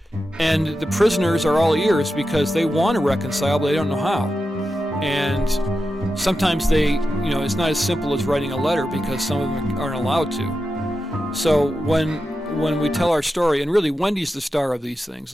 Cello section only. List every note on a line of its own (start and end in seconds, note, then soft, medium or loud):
0.14 0.22 G2 soft
0.51 0.59 G2 soft
0.87 0.95 G2 soft
1.24 1.32 G2 soft
1.60 1.68 G2 soft
1.97 2.05 G2 soft
2.34 2.42 G2 soft
2.71 2.79 G2 soft
3.08 3.16 G2 soft
3.45 3.53 G2 soft
3.81 3.89 G2 soft
4.18 4.26 G2 soft
4.55 4.63 G2 soft
4.92 5.00 G2 soft
5.29 5.37 G2 medium
5.65 5.73 G2 soft
6.01 6.09 G2 soft
6.37 6.45 G2 soft
6.73 6.81 G2 soft
7.10 7.18 G2 medium
7.46 7.54 G2 soft
7.83 7.91 G2 soft
8.20 8.28 G2 medium
8.56 8.64 G2 soft
8.93 9.01 G2 medium
9.29 9.37 G2 soft
9.65 9.73 G2 soft
10.02 10.10 G2 medium
10.39 10.47 G2 soft
10.76 10.84 G2 soft
11.12 11.20 G2 soft
11.49 11.57 G2 soft
11.85 11.93 G2 soft
12.95 13.03 G2 soft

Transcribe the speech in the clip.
and the prisoners are all ears because they want to reconcile, but they don't know how. And sometimes they, you know, it's not as simple as writing a letter because some of them aren't allowed to. So when when we tell our story, and really Wendy's the star of these things.